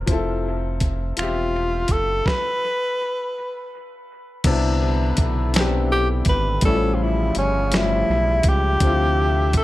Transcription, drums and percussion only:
0.07 kick loud
0.07 closed hi-hat medium
0.80 kick medium
0.80 closed hi-hat medium
1.17 finger snap loud
1.17 closed hi-hat medium
1.88 kick medium
1.88 closed hi-hat medium
2.26 kick medium
2.26 snare medium
4.44 kick loud
4.44 closed hi-hat medium
4.44 crash loud
5.17 kick loud
5.17 closed hi-hat medium
5.54 snare loud
5.54 closed hi-hat medium
6.25 kick medium
6.25 closed hi-hat medium
6.61 kick loud
6.61 closed hi-hat medium
7.35 closed hi-hat medium
7.72 snare loud
7.72 closed hi-hat medium
8.43 kick loud
8.43 closed hi-hat medium
8.80 kick loud
8.80 closed hi-hat medium
9.53 kick medium
9.53 closed hi-hat medium

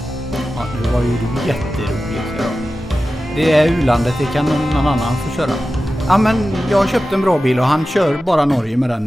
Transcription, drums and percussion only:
0.32 snare loud
0.32 open hi-hat medium
0.32 cowbell medium
0.84 kick loud
0.84 open hi-hat medium
0.84 cowbell medium
1.36 snare loud
1.36 open hi-hat medium
1.36 cowbell medium
1.61 kick medium
1.74 kick medium
1.87 kick loud
1.87 open hi-hat medium
1.87 cowbell medium
2.13 snare soft
2.38 snare loud
2.38 open hi-hat medium
2.38 cowbell medium
2.90 kick loud
2.90 open hi-hat medium
2.90 cowbell medium
3.04 snare soft
3.41 snare loud
3.41 open hi-hat medium
3.41 cowbell medium
3.69 kick medium
3.81 kick medium
3.93 kick loud
3.93 open hi-hat medium
3.93 cowbell medium
4.22 snare soft
4.45 snare loud
4.45 open hi-hat medium
4.45 cowbell medium
4.72 kick loud
4.97 open hi-hat medium
4.97 cowbell medium
5.48 snare loud
5.48 open hi-hat medium
5.48 cowbell medium
5.74 kick loud
5.87 kick medium
5.98 kick loud
5.98 open hi-hat medium
5.98 cowbell medium
6.27 snare soft
6.51 snare medium
6.51 cowbell medium
6.66 snare medium
6.79 snare medium
6.92 snare medium

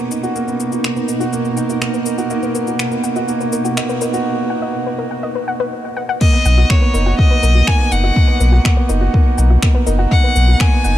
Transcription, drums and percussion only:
0.11 shaker medium
0.23 shaker soft
0.36 shaker soft
0.48 shaker soft
0.60 shaker medium
0.72 shaker soft
0.84 finger snap loud
0.84 shaker soft
0.96 shaker soft
1.09 shaker medium
1.21 shaker soft
1.33 shaker soft
1.45 shaker soft
1.57 shaker medium
1.70 shaker soft
1.82 finger snap medium
1.82 shaker soft
1.94 shaker soft
2.06 shaker medium
2.18 shaker soft
2.30 shaker soft
2.43 shaker soft
2.55 shaker medium
2.67 shaker soft
2.79 finger snap medium
2.79 shaker soft
2.92 shaker soft
3.04 shaker medium
3.16 shaker soft
3.28 shaker soft
3.41 shaker soft
3.52 shaker medium
3.65 shaker soft
3.77 finger snap medium
3.77 shaker soft
3.89 shaker soft
4.01 shaker medium
4.14 shaker soft
6.21 kick loud
6.21 crash loud
6.46 shaker medium
6.70 finger snap loud
6.70 kick loud
6.94 shaker medium
7.19 kick loud
7.43 shaker medium
7.67 finger snap loud
7.67 kick medium
7.92 shaker medium
8.16 kick loud
8.41 shaker medium
8.65 finger snap loud
8.65 kick loud
8.89 shaker medium
9.14 kick loud
9.38 shaker medium
9.63 finger snap loud
9.63 kick loud
9.87 shaker medium
10.12 kick loud
10.36 shaker medium
10.60 finger snap loud
10.60 kick loud
10.85 shaker medium

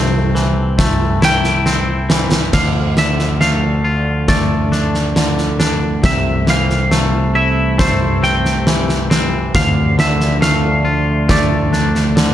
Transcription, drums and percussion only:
0.35 snare soft
0.79 kick medium
0.79 snare medium
1.22 snare medium
1.44 snare soft
1.66 snare soft
2.10 snare medium
2.32 snare medium
2.53 kick medium
2.53 snare medium
2.53 crash medium
2.97 snare medium
3.19 snare soft
3.41 snare medium
4.28 kick medium
4.28 snare medium
4.72 snare soft
4.95 snare soft
5.16 snare medium
5.38 snare soft
5.60 snare medium
6.04 kick medium
6.04 snare medium
6.47 snare medium
6.70 snare soft
6.92 snare medium
7.79 kick medium
7.79 snare medium
8.23 snare soft
8.45 snare soft
8.67 snare medium
8.89 snare soft
9.11 snare medium
9.55 kick medium
9.55 snare medium
9.99 snare medium
10.20 snare soft
10.42 snare medium
11.29 kick medium
11.29 snare medium
11.73 snare soft
11.95 snare soft
12.17 snare medium

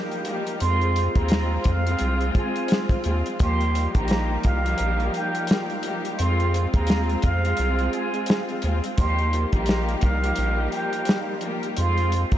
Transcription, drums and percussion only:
0.12 closed hi-hat soft
0.25 closed hi-hat medium
0.47 closed hi-hat medium
0.60 closed hi-hat loud
0.81 closed hi-hat soft
0.96 closed hi-hat medium
1.15 kick medium
1.15 closed hi-hat medium
1.28 snare loud
1.28 closed hi-hat medium
1.64 kick medium
1.64 closed hi-hat medium
1.87 closed hi-hat medium
1.99 closed hi-hat medium
2.21 closed hi-hat soft
2.35 kick loud
2.35 closed hi-hat medium
2.56 closed hi-hat soft
2.68 snare loud
2.68 closed hi-hat loud
2.89 kick medium
2.89 closed hi-hat soft
3.04 closed hi-hat medium
3.26 closed hi-hat medium
3.40 kick loud
3.40 closed hi-hat loud
3.61 closed hi-hat soft
3.75 closed hi-hat medium
3.95 kick loud
3.95 closed hi-hat medium
4.08 snare loud
4.08 closed hi-hat medium
4.43 kick medium
4.43 closed hi-hat medium
4.66 closed hi-hat medium
4.78 closed hi-hat medium
5.00 closed hi-hat soft
5.14 closed hi-hat medium
5.35 closed hi-hat soft
5.47 snare loud
5.47 closed hi-hat loud
5.70 closed hi-hat soft
5.83 closed hi-hat medium
6.05 closed hi-hat medium
6.19 closed hi-hat loud
6.40 closed hi-hat soft
6.54 closed hi-hat medium
6.74 kick medium
6.74 closed hi-hat medium
6.87 snare loud
6.87 closed hi-hat medium
7.09 closed hi-hat soft
7.22 kick medium
7.22 closed hi-hat medium
7.45 closed hi-hat medium
7.57 closed hi-hat medium
7.79 closed hi-hat soft
7.93 closed hi-hat medium
8.14 closed hi-hat medium
8.26 snare loud
8.26 closed hi-hat medium
8.49 closed hi-hat soft
8.62 closed hi-hat medium
8.84 closed hi-hat medium
8.98 kick loud
8.98 closed hi-hat loud
9.19 closed hi-hat soft
9.33 closed hi-hat medium
9.52 kick medium
9.52 closed hi-hat medium
9.66 snare loud
9.66 closed hi-hat medium
9.89 closed hi-hat soft
10.01 kick medium
10.01 closed hi-hat medium
10.24 closed hi-hat medium
10.36 closed hi-hat medium
10.72 closed hi-hat medium
10.93 closed hi-hat medium
11.05 snare loud
11.05 closed hi-hat medium
11.41 closed hi-hat medium
11.63 closed hi-hat medium
11.77 closed hi-hat loud
11.98 closed hi-hat soft
12.12 closed hi-hat medium
12.32 kick loud
12.32 closed hi-hat medium

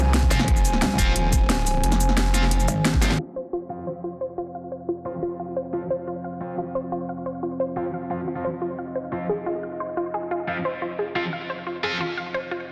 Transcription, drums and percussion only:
0.14 snare loud
0.14 closed hi-hat medium
0.23 kick loud
0.31 open hi-hat medium
0.31 cabasa medium
0.39 snare medium
0.48 kick loud
0.48 closed hi-hat loud
0.56 cabasa soft
0.65 closed hi-hat medium
0.65 cabasa medium
0.73 snare soft
0.82 snare loud
0.82 closed hi-hat loud
0.99 kick medium
0.99 closed hi-hat medium
0.99 cabasa medium
1.16 closed hi-hat loud
1.33 kick loud
1.33 closed hi-hat medium
1.33 cabasa medium
1.50 snare loud
1.50 closed hi-hat medium
1.67 open hi-hat medium
1.67 cabasa medium
1.84 closed hi-hat loud
1.92 snare medium
1.92 cabasa soft
2.00 closed hi-hat medium
2.00 cabasa medium
2.09 snare soft
2.17 snare loud
2.17 closed hi-hat loud
2.34 snare soft
2.34 closed hi-hat medium
2.34 cabasa medium
2.43 snare soft
2.51 closed hi-hat loud
2.60 cabasa soft
2.68 closed hi-hat medium
2.68 cabasa medium
2.85 snare loud
2.85 closed hi-hat loud
2.94 kick loud
2.94 snare soft
3.02 snare medium
3.02 open hi-hat medium
3.02 cabasa medium
3.11 snare medium
3.19 crash medium

